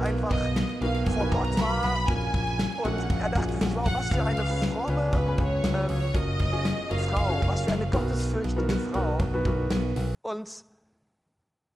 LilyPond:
<<
  \new Staff \with { instrumentName = "Violin section" } { \time 4/4 \key fis \major \tempo 4 = 118 r8 dis''4 eis''8 gis''8 ais''8 b''8 b''8 | gis''4. fis''4. r8 fis''8 | eis''4. r8 b'8 cis''4 cis''8 | dis''4. eis''2 r8 |
r1 | }
  \new Staff \with { instrumentName = "Grand piano" } { \time 4/4 \key fis \major <ais b dis' fis' ais'>4 r8 <ais b dis' fis' ais'>8 r16 <b dis' fis' ais' b'>4~ <b dis' fis' ais' b'>16 r8 | <ais cis' eis' fis' ais'>4~ <ais cis' eis' fis' ais'>16 r16 <ais cis' fis' ais'>8. r16 <ais cis' eis' fis' gis'>4~ <ais cis' eis' fis' gis'>16 r16 | <cis' eis' gis' b'>8 r16 <cis' eis' gis' b'>8 r16 <cis' eis' gis' b'>8 r16 <cis' eis' gis' b'>16 <cis' eis' gis' b'>4~ <cis' eis' gis' b'>16 r16 | <cis' eis' fis' ais'>8 r16 <cis' eis' fis' gis'>8 r16 <cis' eis' fis' ais'>8 r16 <cis' eis' fis' gis'>16 <cis' eis' fis' ais'>4 <b dis' fis' ais'>8~ |
<b dis' fis' ais'>8 r16 <b dis' fis' ais'>8 r16 <b dis' fis' ais'>8 r16 <b dis' fis' b'>16 <b dis' fis' ais'>4~ <b dis' fis' ais'>16 r16 | }
  \new Staff \with { instrumentName = "Grand piano" } { \clef bass \time 4/4 \key fis \major b,4 r2. | ais,4. r2 r8 | cis4. r2 r8 | r2. r8 b,8~ |
b,4 r2. | }
  \new Staff \with { instrumentName = "Picked electric bass" } { \clef bass \time 4/4 \key fis \major b,,8 b,,8. r16 b,,8 b,,8 b,,8 b,,8 b,,8 | ais,,8 ais,,8. r16 ais,,8 ais,,8 ais,,8 ais,,8 ais,,8 | cis,8 cis,8. r16 cis,8 cis,8 cis,8 cis,8 cis,8 | fis,,8 fis,,8. r16 fis,,8 fis,,8 fis,,8 fis,,8 b,,8~ |
b,,8 b,,8. r16 b,,8 b,,8 b,,8 b,,8 b,,8 | }
  \new DrumStaff \with { instrumentName = "Drums" } \drummode { \time 4/4 cymr16 cymr16 <bd cymr>16 cymr16 <cymr sn>16 cymr16 cymr16 cymr16 <bd cymr>16 cymr16 <bd cymr>16 cymr16 <cymr sn>16 cymr16 <cymr sn>16 cymr16 | <bd cymr>16 cymr16 <bd cymr>16 cymr16 <cymr sn>16 cymr16 cymr16 cymr16 <bd cymr>8 <bd cymr>16 cymr16 <cymr sn>16 cymr16 <hho bd cymr sn>16 cymr16 | <bd cymr>8 cymr8 <cymr sn>8 cymr8 <bd cymr>8 <bd cymr>8 <cymr sn>8 <hho cymr>8 | <hhp bd cymr>8 <bd cymr>8 <cymr sn>8 cymr8 <bd cymr>8 <bd cymr>8 <cymr sn>8 <hho bd cymr sn>8 |
<hhp cymr>8 cymr8 <cymr sn>8 cymr8 <bd cymr>8 <bd cymr>8 <cymr sn>8 <hho cymr sn>8 | }
>>